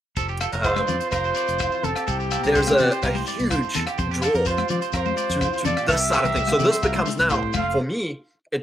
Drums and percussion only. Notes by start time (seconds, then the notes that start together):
0.17 kick, closed hi-hat, shekere
0.28 shekere
0.40 cross-stick, closed hi-hat, low agogo, shekere
0.52 closed hi-hat, shekere
0.64 kick, closed hi-hat, shekere
0.76 cross-stick, high conga, low agogo, shekere
0.88 closed hi-hat, low conga, shekere
1.00 closed hi-hat, shekere
1.11 kick, cross-stick, closed hi-hat, low agogo, shekere
1.24 shekere
1.35 closed hi-hat, shekere
1.47 closed hi-hat, shekere
1.59 kick, cross-stick, closed hi-hat, low agogo, shekere
1.72 shekere
1.83 closed hi-hat, low conga, shekere
1.96 cross-stick, closed hi-hat, low agogo, shekere
2.07 kick, closed hi-hat, shekere
2.20 shekere
2.31 cross-stick, closed hi-hat, low agogo, shekere
2.43 closed hi-hat, shekere
2.55 kick, closed hi-hat, shekere
2.67 cross-stick, high conga, low agogo, shekere
2.78 closed hi-hat, low conga, shekere
2.91 closed hi-hat, shekere
3.02 kick, cross-stick, closed hi-hat, low agogo, shekere
3.15 high conga, shekere
3.27 closed hi-hat, shekere
3.39 closed hi-hat, shekere
3.50 kick, cross-stick, closed hi-hat, low agogo, shekere
3.62 shekere
3.74 closed hi-hat, low conga, shekere
3.86 cross-stick, closed hi-hat, low agogo, shekere
3.98 kick, closed hi-hat, shekere
4.11 shekere
4.22 cross-stick, closed hi-hat, low agogo, shekere
4.34 closed hi-hat, shekere
4.45 kick, closed hi-hat, shekere
4.57 cross-stick, high conga, low agogo, shekere
4.68 closed hi-hat, low conga, shekere
4.81 closed hi-hat, shekere
4.92 kick, cross-stick, closed hi-hat, low agogo, shekere
5.05 high conga, shekere
5.17 closed hi-hat, shekere
5.30 closed hi-hat, shekere
5.41 kick, cross-stick, closed hi-hat, low agogo, shekere
5.53 shekere
5.65 closed hi-hat, low conga, shekere
5.77 cross-stick, closed hi-hat, low agogo, shekere
5.89 kick, closed hi-hat, shekere
6.12 cross-stick, closed hi-hat, low agogo, shekere
6.24 closed hi-hat, low conga, shekere
6.35 kick, closed hi-hat, shekere
6.47 cross-stick, high conga, low agogo, shekere
6.59 closed hi-hat, low conga, shekere
6.72 closed hi-hat, shekere
6.83 kick, cross-stick, closed hi-hat, low agogo, shekere
6.95 high conga, shekere
7.06 closed hi-hat, high conga, shekere
7.17 closed hi-hat, shekere
7.29 kick, low agogo, shekere
7.43 kick
7.53 kick, crash, high conga, low agogo, shekere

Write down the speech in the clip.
Um, there's a, a huge draw to to this side of things. So this becomes now for me, it